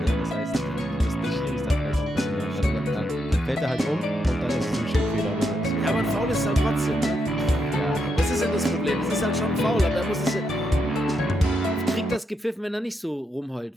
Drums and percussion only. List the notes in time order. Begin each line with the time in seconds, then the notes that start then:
0.07 kick, closed hi-hat
0.31 closed hi-hat
0.54 snare, closed hi-hat
0.78 snare, closed hi-hat
1.00 kick, snare, closed hi-hat
1.24 snare, closed hi-hat
1.47 closed hi-hat
1.70 kick, closed hi-hat
1.93 kick, snare, closed hi-hat
2.17 snare, closed hi-hat
2.40 closed hi-hat
2.63 kick, closed hi-hat
2.86 closed hi-hat
3.10 closed hi-hat
3.32 kick, closed hi-hat
3.56 closed hi-hat
3.78 snare, closed hi-hat
4.01 closed hi-hat
4.25 kick, snare
4.49 snare
4.61 snare
4.73 snare
4.95 kick, crash
5.18 snare, closed hi-hat
5.41 snare, closed hi-hat
5.65 snare, closed hi-hat
5.87 closed hi-hat
6.11 closed hi-hat
6.33 closed hi-hat
6.56 kick, closed hi-hat
6.80 snare, closed hi-hat
7.02 snare, closed hi-hat
7.25 closed hi-hat
7.49 kick, closed hi-hat
7.72 closed hi-hat
7.95 closed hi-hat
8.18 kick, crash
8.41 closed hi-hat
8.64 snare, closed hi-hat
8.87 closed hi-hat
9.10 closed hi-hat
9.33 snare, closed hi-hat
9.56 closed hi-hat
9.79 kick, closed hi-hat
10.02 closed hi-hat
10.26 snare, closed hi-hat
10.49 closed hi-hat
10.72 kick, closed hi-hat
10.96 closed hi-hat
11.08 snare
11.18 mid tom
11.30 floor tom
11.41 kick, crash
11.64 closed hi-hat
11.87 snare, closed hi-hat
12.10 closed hi-hat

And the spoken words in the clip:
Ne? Das heißt, stimmt. da müssen die Schiris dann vielleicht auch ein bisschen mehr. Dann, dann, dann fällt er halt um und dann ist es ein Schrittfehler oder so. Das Ja, aber ein Foul ist halt trotzdem, ne? Ja, genau. Das ist ja das Problem. Es ist halt schon ein Foul, Mhm. aber er muss es ja. Äh, kriegt das gepfiffen, wenn er nicht so rumheult?